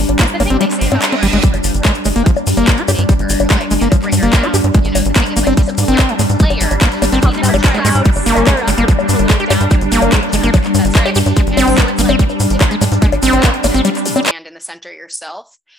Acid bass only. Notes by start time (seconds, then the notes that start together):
0.19 A#3
0.40 A#3
0.50 C4
0.61 G3
0.92 C4
1.12 C4
1.23 G3
1.33 G#3
1.43 G3
1.85 G#3
2.05 G#3
2.16 A#3
2.26 F3
2.57 A#3
2.78 G4
2.88 G4
3.09 G3
3.50 G#3
3.71 G#3
3.81 A#3
3.92 F3
4.23 A#3
4.43 G4
4.54 G4
4.75 G#3
5.16 A#3
5.37 A#3
5.47 C4
5.57 G3
5.88 C4
6.09 G#3
6.19 G#3
6.40 G#3
6.81 A#3
7.02 A#3
7.12 C4
7.23 G3
7.54 G3
7.74 G#3
7.85 G#3
8.06 G3
8.26 A#3
8.47 G#3
8.68 G#3
8.78 A#3
8.88 F3
9.40 G4
9.50 G4
9.71 G3
9.92 A#3
10.12 G#3
10.33 G#3
10.43 A#3
10.54 F3
11.06 G4
11.16 G4
11.37 G#3
11.57 C4
11.78 A#3
11.99 A#3
12.09 C4
12.19 G3
12.71 G#3
12.81 G#3
13.02 G#3
13.23 C4
13.43 A#3
13.64 A#3
13.74 C4
13.85 G3
14.16 C4